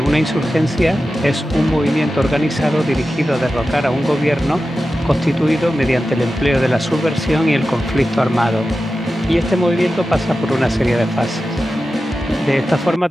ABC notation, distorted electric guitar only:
X:1
M:4/4
L:1/16
Q:1/4=166
K:A
V:1 name="Distorted electric guitar" clef=bass
[E,,B,,] [E,,B,,] [D,A,D]2 [E,,B,,] [E,,B,,]2 [E,,B,,] [E,,B,,] [E,,B,,] [E,,B,,] [B,,F,] [E,,B,,] [=G,,D,] z2 | [D,A,D]2 [E,,B,,] [=G,,D,] [^A,,=F,^A,]2 [G,,D,=G,]2 [=A,,E,] [E,,B,,E,]3 [A,,E,=A,]2 [E,,B,,] [^A,,F,] | [E,,B,,E,]2 [B,,E,]2 [E,,B,,E,]2 [B,,E,]2 [E,,B,,E,]4 [E,,B,,E,]2 [B,,E,]2 | [E,,B,,E,]2 [B,,E,]2 [E,,B,,E,]2 [B,,E,]2 [E,,B,,E,]4 [E,,B,,E,]2 [B,,E,]2 |
[A,,E,A,]2 [E,A,]2 [A,,E,A,]2 [E,A,]2 [A,,E,A,]4 [A,,E,A,]2 [E,A,]2 | [A,,E,A,]2 [E,A,]2 [A,,E,A,]2 [E,A,]2 [A,,E,A,]4 [A,,E,A,]2 [E,A,]2 | [A,,E,A,]2 [E,A,]2 [A,,E,A,]2 [E,A,]2 [A,,E,A,]4 [A,,E,A,]2 [E,A,]2 | [A,,E,A,]2 [E,A,]2 [A,,E,A,]2 [E,A,]2 [A,,E,A,]4 [A,,E,A,]2 [E,A,]2 |
[D,A,D]2 [A,D]2 [D,A,D]2 [A,D]2 [D,A,D]4 [D,A,D]2 [A,D]2 |]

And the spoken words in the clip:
una insurgencia es un movimiento organizado dirigido a derrocar a un gobierno constituido mediante el empleo de la subversión y el conflicto armado. Y este movimiento pasa por una serie de fases. De esta forma